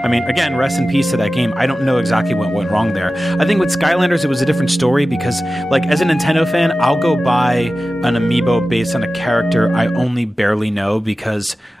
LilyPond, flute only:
\new Staff \with { instrumentName = "Flute" } { \time 12/8 \key ges \major \tempo 4. = 48 f''4 c''8 des''4 ees''8 des''2~ des''8 r8 | ges''4 aes''8 ees''4 des''8 bes'4 c''8 des''8 ees''8 des''8 | }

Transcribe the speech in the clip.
I mean, again, rest in peace to that game. I don't know exactly what went wrong there. I think with Skylanders, it was a different story because, like, as a Nintendo fan, I'll go buy an amiibo based on a character I only barely know because.